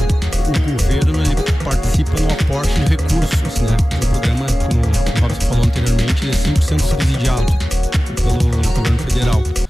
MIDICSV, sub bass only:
0, 0, Header, 1, 2, 480
1, 0, Start_track
1, 0, Key_signature, -6, "minor"
1, 0, Tempo, 461538
1, 1060, Time_signature, 4, 2, 24, 8
1, 10044, End_track
2, 0, Start_track
2, 0, Title_t, "Sub bass"
2, 0, Program_c, 0, 38
2, 0, Note_on_c, 0, 27, 84
2, 128, Note_off_c, 0, 27, 0
2, 339, Note_on_c, 0, 27, 104
2, 492, Note_off_c, 0, 27, 0
2, 820, Note_on_c, 0, 27, 87
2, 972, Note_off_c, 0, 27, 0
2, 1299, Note_on_c, 0, 27, 95
2, 1452, Note_off_c, 0, 27, 0
2, 1780, Note_on_c, 0, 27, 99
2, 1857, Note_off_c, 0, 27, 0
2, 1907, Note_on_c, 0, 27, 87
2, 2048, Note_off_c, 0, 27, 0
2, 2260, Note_on_c, 0, 27, 106
2, 2412, Note_off_c, 0, 27, 0
2, 2740, Note_on_c, 0, 27, 86
2, 2892, Note_off_c, 0, 27, 0
2, 3220, Note_on_c, 0, 27, 96
2, 3372, Note_off_c, 0, 27, 0
2, 3700, Note_on_c, 0, 27, 101
2, 3778, Note_off_c, 0, 27, 0
2, 3827, Note_on_c, 0, 27, 86
2, 3968, Note_off_c, 0, 27, 0
2, 4180, Note_on_c, 0, 27, 106
2, 4332, Note_off_c, 0, 27, 0
2, 4660, Note_on_c, 0, 27, 83
2, 4812, Note_off_c, 0, 27, 0
2, 5139, Note_on_c, 0, 27, 96
2, 5292, Note_off_c, 0, 27, 0
2, 5620, Note_on_c, 0, 27, 104
2, 5697, Note_off_c, 0, 27, 0
2, 5747, Note_on_c, 0, 27, 86
2, 5888, Note_off_c, 0, 27, 0
2, 6100, Note_on_c, 0, 27, 96
2, 6252, Note_off_c, 0, 27, 0
2, 6579, Note_on_c, 0, 27, 90
2, 6732, Note_off_c, 0, 27, 0
2, 7060, Note_on_c, 0, 27, 95
2, 7212, Note_off_c, 0, 27, 0
2, 7540, Note_on_c, 0, 27, 100
2, 7617, Note_off_c, 0, 27, 0
2, 7668, Note_on_c, 0, 27, 86
2, 7808, Note_off_c, 0, 27, 0
2, 8020, Note_on_c, 0, 27, 103
2, 8172, Note_off_c, 0, 27, 0
2, 8500, Note_on_c, 0, 27, 85
2, 8652, Note_off_c, 0, 27, 0
2, 8979, Note_on_c, 0, 27, 93
2, 9132, Note_off_c, 0, 27, 0
2, 9460, Note_on_c, 0, 27, 101
2, 9537, Note_off_c, 0, 27, 0
2, 9587, Note_on_c, 0, 27, 87
2, 9728, Note_off_c, 0, 27, 0
2, 9940, Note_on_c, 0, 27, 105
2, 10044, Note_off_c, 0, 27, 0
2, 10044, End_track
0, 0, End_of_file